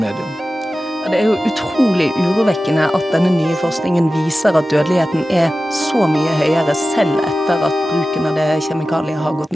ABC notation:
X:1
M:7/8
L:1/8
Q:1/4=89
K:Cm
V:1 name="Soprano saxophone"
c g e f2 e2 | d3 c z B B- | B c g2 e f2 | e6 z |]
V:2 name="French horn"
E4- E G2- | G6 z | G6- G- | G4- G E C |]
V:3 name="Hammered dulcimer"
C2 E E F E E | G2 F G E G E | C2 D E F E E | G2 F G E G E |]